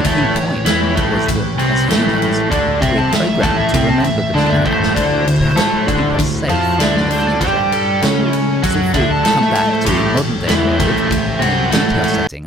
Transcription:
<<
  \new Staff \with { instrumentName = "Lead electric guitar" } { \time 4/4 \key a \mixolydian \tempo 4 = 98 cis''4. r2 r8 | r8 e''16 a''16 e''16 e''16 a''16 e''16 e''16 a''16 e''16 e''16 a''16 e''16 c''8~ | c''4. r4 a''8 e''16 d''16 c''16 d''16 | c''8 a'4 r4 e''16 a''8 e''8 c''16 |
g'8 r8 <c'' e''>8 <c'' e''>8 <c'' e''>8 <cis'' fis''>8 <cis'' fis''>8 <cis'' fis''>8 | }
  \new Staff \with { instrumentName = "Tonewheel organ" } { \time 4/4 \key a \mixolydian <cis' g' b'>1 | <cis' g' a'>1 | <e' fis' c''>1 | a'1 |
<cis' g' a'>1 | }
  \new Staff \with { instrumentName = "Overdriven electric guitar" } { \clef bass \time 4/4 \key a \mixolydian <a, a>8 a,8 <e e'>8 <a, a>8 a,8 <c c'>8 <a, a>4 | <d d'>8 <c c'>8 a,8 <a, a>8 <c c'>8 a,8 <d d'>8 <a, a>8 | <d d'>8 d8 <a a'>8 <d d'>8 d8 <f f'>8 <d d'>4 | <g g'>4 <cis' cis''>4 <fis fis'>8 <d d'>8 <a a'>4 |
<a, a>8 a,8 <e e'>8 <a, a>8 a,8 <c c'>8 <a, a>4 | }
  \new Staff \with { instrumentName = "Picked electric bass" } { \clef bass \time 4/4 \key a \mixolydian a,,8 a,,8 e,8 a,,8 a,,8 c,8 a,,4 | d,8 c,8 a,,8 a,,8 c,8 a,,8 d,8 a,,8 | d,8 d,8 a,8 d,8 d,8 f,8 d,4 | g,4 cis4 fis,8 d,8 a,4 |
a,,8 a,,8 e,8 a,,8 a,,8 c,8 a,,4 | }
  \new DrumStaff \with { instrumentName = "Drums" } \drummode { \time 4/4 <bd cymr>8 cymr8 <cymr sn>8 <bd cymr>8 <bd cymr>8 cymr8 <cymr sn>16 sn16 cymr8 | <bd cymr>8 <bd cymr>8 <cymr sn>8 <bd cymr>8 <bd cymr>8 cymr8 sn16 toml16 bd16 sn16 | <bd cymr>8 cymr8 <cymr sn>8 <bd cymr>8 <bd cymr>8 cymr8 <cymr sn>16 sn16 cymr8 | <bd cymr>8 cymr8 <cymr sn>8 cymr8 <bd cymr>8 <bd cymr>8 <cymr sn>16 sn16 cymr8 |
<bd cymr>8 cymr8 <cymr sn>8 <bd cymr>8 <bd cymr>8 cymr8 <cymr sn>8 cymr8 | }
>>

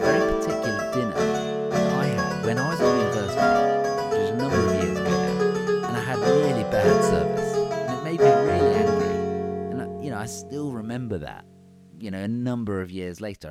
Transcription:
<<
  \new Staff \with { instrumentName = "Harpsichord" } { \time 3/4 \key a \major \tempo 4 = 100 cis''16 d''8 e''16 cis''16 e''16 d''8 e''16 fis''16 r8 | \key fis \minor e''16 d''16 b'16 cis''16 b'16 a'16 cis''16 b'16 cis''16 d''16 fis''16 e''16 | eis''16 d''8 cis''16 b'16 a'8 b'16 cis''16 e''16 e''16 d''16 | cis''16 b'16 gis'16 a'16 gis'16 fis'16 a'16 gis'16 a'16 b'8 c''16 |
cis''16 b'8 a'16 gis'16 e'16 fis'8 eis'4 | <fis, cis a cis' fis'>2.~ | <fis, cis a cis' fis'>2. | }
  \new Staff \with { instrumentName = "Harpsichord" } { \clef bass \time 3/4 \key a \major <a, g a e'>2 <d fis a d'>4 | \key fis \minor <d fis a d'>2 <b, gis b d'>4 | <cis gis b cis'>2 <fis, fis a cis'>4 | <d fis d'>2 <d fis c' d'>4 |
<cis fis a cis'>2 <cis gis b cis'>4 | r2. | r2. | }
>>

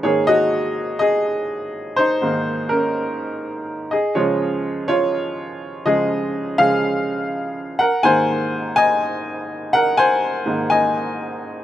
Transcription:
<<
  \new Staff \with { instrumentName = "Upright piano" } { \time 4/4 \key aes \mixolydian \tempo 4 = 124 <aes' des''>8 <ges' ees''>4. <aes' ees''>2 | <ees' c''>4. <des' bes'>2 r8 | <aes' ees''>8 <f' des''>4. <f' des''>2 | <aes' ees''>4. <aes' f''>2 r8 |
<bes' ges''>8 <c'' aes''>4. <ees'' aes''>2 | <bes' ges''>8 <c'' aes''>4. <ees'' aes''>2 | }
  \new Staff \with { instrumentName = "Upright piano" } { \clef bass \time 4/4 \key aes \mixolydian <aes, ees bes>8 r2. r8 | r8 <aes, ees bes>2.~ <aes, ees bes>8 | r8 <des f aes>8 r2. | <des f aes>4. <des f aes>8 r2 |
r8 <aes, ees bes>2.~ <aes, ees bes>8~ | <aes, ees bes>8 r4 <aes, ees bes>2~ <aes, ees bes>8 | }
>>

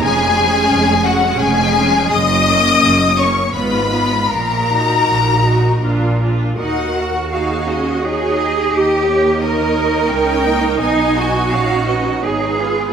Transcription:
<<
  \new Staff \with { instrumentName = "Violin section" } { \time 3/4 \key ees \minor \tempo 4 = 84 aes''4. ges''8 aes''4 | ees'''4. des'''8 ces'''4 | bes''2~ bes''8 r8 | ges''4 f''4 ees''4 |
ees''4 des''4 des''4 | ees''4 des''8 ces''8 ces''4 | }
  \new Staff \with { instrumentName = "Violin section" } { \time 3/4 \key ees \minor aes'4. ges'8 aes'4 | ees''4. des''8 ces''4 | bes'2~ bes'8 r8 | ges''4 f''8 ees''8 des''8 ees''8 |
ees''8 des''8 ees''4 g''4 | aes''4 f''8 ees''8 des''8 ces''8 | }
  \new Staff \with { instrumentName = "Viola section" } { \time 3/4 \key ees \minor << { des'8 des'4 des'4 des'8 | r8 des'4 des'8 f'8 f'8 | r8 ges'4 ges'8 f'8 f'8 | bes'4 aes'4 ges'8 g'8~ |
g'4 ees'2~ | ees'2 ees'8 f'8 | } \\ { aes8 aes4 aes4 aes8 | r8 bes4 bes8 ces'8 ces'8 | r8 ees'4 ees'8 d'8 d'8 | ges'4 ees'8 des'8 ees'4 |
ees'8 bes4. des'8 bes8 | ces'4 des'4 ces'4 | } >> }
  \new Staff \with { instrumentName = "Cello section" } { \clef bass \time 3/4 \key ees \minor f,4 f,4 f,4 | ges,4 ges,4 aes,4 | bes,4 bes,4 bes,4 | ees'8 ges'4. aes'4 |
g'4 bes'2 | ees'8 ges'4. aes'4 | }
  \new Staff \with { instrumentName = "Double bass section" } { \clef bass \time 3/4 \key ees \minor f,,4 f,,4 f,,4 | ges,,4 ges,,4 aes,,4 | bes,,4 bes,,4 bes,,4 | ees,2. |
ees,2 des,4 | ces,4 bes,,4 aes,,4 | }
>>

